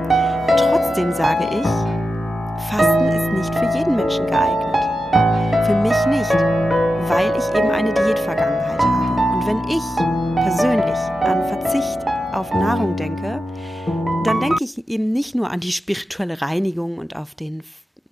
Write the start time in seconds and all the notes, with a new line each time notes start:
Already playing: C#2 E3 D#5 E5 F#5
0.10 F#5
0.48 C#4 B4 E5
1.24 G#5
1.65 A1
2.79 E3 D#5
3.56 E5
3.98 C#4 A4
4.34 A5
4.74 G#5
5.13 A1 F#5
5.53 E5
5.90 D#5
6.30 E3 C#5
6.71 B4
7.12 C#5
7.54 C#4 G#4 D#5
7.96 C#5
8.38 E5
8.79 B1 B5
9.18 A5
9.97 E3 G#5
10.37 F#5
10.59 D5
10.78 E5
11.21 C#4 F#4 F#5
11.65 E5
12.07 G#5
12.51 F#2 A5
13.87 E3
14.07 B5
14.28 C#6
14.51 D#6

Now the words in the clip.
Trotzdem sage ich, Fasten ist nicht für jeden Menschen geeignet. Für mich nicht, weil ich eben eine Diätvergangenheit habe. Und wenn ich persönlich an Verzicht auf Nahrung denke, dann denke ich eben nicht nur an die spirituelle Reinigung und auf den,